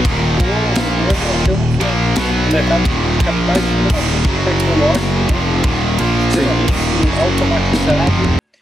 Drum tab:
CC |------x---------|------x---------|------x---------|
RD |x-x-x-----x-x-x-|x-x-x-----x-x-x-|x-x-x-----x-----|
SD |----o-------o---|----o-------o---|----o-------o---|
T1 |----------------|----------------|-------------o--|
T2 |----------------|----------------|--------------o-|
FT |----------------|----------------|---------------o|
BD |o-o---o-o-------|o-o---o-o-----o-|o-----o-o-------|